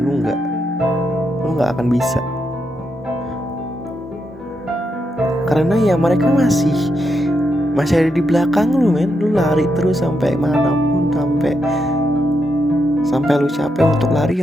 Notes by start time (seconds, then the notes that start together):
Already playing: A#1 A#2 F3 A3 D4 F4 A4 A#4 D5
0.24 F3 G5
0.53 A3
0.79 C2 C3 B4 C5 E5
1.10 G3
1.40 B3
1.70 E4
1.99 G4 C5 E5 A5
2.27 E4
2.53 B3
2.79 G3
3.04 B3 C5 E5 G5
3.31 E4
3.57 G4
3.85 E4
4.11 G3
4.39 B3
4.66 G3 F5
4.93 B3
5.17 C2 C3 A4 C5 E5
5.44 F3
5.69 G3 D5
5.96 D4
6.21 F4 A4 C5 E5
6.46 G4
6.72 F4
6.99 D4
7.25 F4
7.52 G4
7.78 F4
8.05 D4
8.30 F3
8.58 G3
8.83 F3
9.09 G3
9.34 C2 C3 G4 B4 D5
9.63 E3
9.94 B3
10.24 D4
10.53 E4 D5 E5 A5
10.82 D4
11.10 B3
11.36 E3
11.62 B3 D5 E5 G5
11.88 D4
12.15 E4
12.42 D4
12.69 E3
12.97 B3
13.23 E3 F5
13.52 B3
13.78 A1 A2 B4 C5 E5
14.08 E3